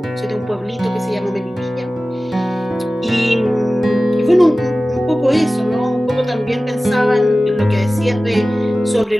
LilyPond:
\new Staff \with { instrumentName = "Nylon-string guitar" } { \clef bass \time 4/4 \key b \mixolydian \tempo 4 = 80 << { r8 b2 e'8 b8 e'8 | r8 b2 fis'8 b8 fis'8 | r8 b2 e'8 b8 e'8 | } \\ { <b, fis>4 fis4 b,4 fis4 | b,4 gis4 b,4 gis4 | cis4 gis4 gis,4 gis4 | } >> }